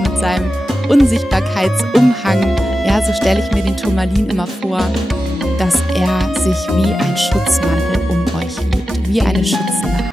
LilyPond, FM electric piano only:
\new Staff \with { instrumentName = "FM electric piano" } { \time 4/4 \key des \lydian \tempo 4 = 95 <aes des' f' des''>4. r2 <aes des' f' c''>8 | <aes c' e' bes'>4. r2 <aes c' e' bes'>8 | <f des' ees' des''>4. r4 <f des' ees' c''>4 r8 | <f ces' ees' bes'>4. r4 <f g ces' ees'>4 r8 | }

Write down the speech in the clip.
mit seinem Unsichtbarkeitsumhang. Ja, so stelle ich mir den Turmalin immer vor, dass er sich wie ein Schutzmantel um euch legt, wie eine schützende